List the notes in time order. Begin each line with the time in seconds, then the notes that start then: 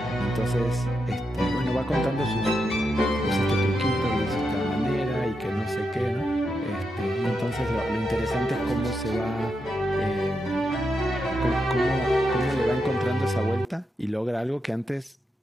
0.04 B1 B2 F#3 F#4 B4 D#5
0.59 B3
0.85 C4
1.10 B1 B2 F#5
1.38 F#3 D4 B4 D5 B5
1.65 C2 C3 A5
1.91 E3 E4 G4 C5 G5
2.18 A1 A2 A5
2.45 A3 E4 G4 C5 E6
2.71 D2 D6
2.96 A3 D4 F#4 C5 C6
3.23 G1 G2 G3 D4 G4 B4 G5
3.49 D6
3.77 E1 E2 G3 C4 G4 C5 C6
4.03 G5
4.30 D2 A3 D4 A4 F#5
4.86 F#4
5.13 A4
5.39 G2 G4 E5
5.93 G2 G4 D5
6.19 D2 D4
6.46 E2 E4 C5
6.72 F#2 F#4
6.98 G2 G4 E5
7.24 B2 B4
7.51 C#2 A#4 E5 F#5 G5
7.77 E5 G5
8.04 C#2 A#4 E5 G5
8.30 G4 E5 G5
8.57 D2 D4 B4 D5 G5
8.85 B4 G5
9.11 D2 F#4 F#5
9.38 A4 E5
9.65 G1 G4 D5 E5 B5
9.92 D5 B5
10.18 G1 G4 D5 B5
10.45 D4 D5 B5
10.71 C2 E4 E5 G5
10.98 F#4 E5 G5
11.24 C2 E4 C5 E5 G5
11.51 G4 E5 G5
11.76 C#2 F#4 A#4 E5 G5
12.03 G4
12.30 D2 F#4 A4 C5 A5
12.57 A4
12.84 G2 G4 B4 G5
13.40 B4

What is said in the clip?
y entonces, este, bueno, va contando sus, usa este truquito, le hizo esta manera y que no sé qué, ¿no? Este, y entonces lo, lo interesante es cómo se va eh, cómo, cómo, le va encontrando esa vuelta y logra algo que antes